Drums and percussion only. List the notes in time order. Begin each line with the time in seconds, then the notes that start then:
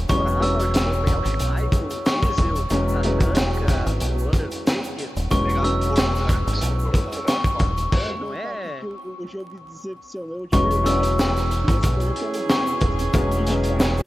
0.09 kick, closed hi-hat, shaker
0.28 shaker
0.42 closed hi-hat
0.59 closed hi-hat, shaker
0.74 snare, closed hi-hat, shaker
0.93 shaker
1.07 kick, closed hi-hat, shaker
1.25 closed hi-hat, shaker
1.39 closed hi-hat, shaker
1.57 shaker
1.72 kick, closed hi-hat, shaker
1.90 closed hi-hat, shaker
2.06 snare, closed hi-hat, shaker
2.23 kick, shaker
2.37 kick, closed hi-hat
2.56 closed hi-hat, shaker
2.70 closed hi-hat, shaker
2.88 shaker
3.03 closed hi-hat
3.20 kick, closed hi-hat, shaker
3.35 snare, closed hi-hat, shaker
3.54 shaker
3.68 kick, snare, closed hi-hat, shaker
3.86 closed hi-hat, shaker
4.00 closed hi-hat, shaker
4.19 shaker
4.33 kick, closed hi-hat, shaker
4.51 closed hi-hat, shaker
4.67 snare, closed hi-hat, shaker
4.84 closed hi-hat, shaker
4.98 closed hi-hat
5.16 closed hi-hat, shaker
5.31 kick, closed hi-hat, shaker
5.49 closed hi-hat, shaker
5.64 closed hi-hat
5.81 closed hi-hat, shaker
5.96 snare, closed hi-hat, shaker
6.15 snare, shaker
6.29 kick, closed hi-hat, shaker
6.48 closed hi-hat, shaker
6.61 closed hi-hat, shaker
6.79 shaker
6.94 kick, closed hi-hat, shaker
7.12 closed hi-hat, shaker
7.28 snare, closed hi-hat, shaker
7.44 kick, closed hi-hat, shaker
7.59 kick, closed hi-hat
7.77 closed hi-hat, shaker
7.92 kick, crash
10.53 kick, closed hi-hat, shaker
10.71 closed hi-hat, shaker
10.86 closed hi-hat, shaker
11.03 closed hi-hat, shaker
11.19 snare, shaker
11.36 snare, closed hi-hat, shaker
11.51 closed hi-hat, shaker
11.68 kick, closed hi-hat, shaker
11.83 kick, closed hi-hat, shaker
12.00 closed hi-hat, shaker
12.16 closed hi-hat
12.34 closed hi-hat, shaker
12.49 snare, shaker
12.67 shaker
12.81 kick, closed hi-hat
12.99 closed hi-hat, shaker
13.13 kick, closed hi-hat, shaker
13.31 closed hi-hat, shaker
13.47 closed hi-hat, shaker
13.64 closed hi-hat, shaker
13.80 snare, shaker
13.98 shaker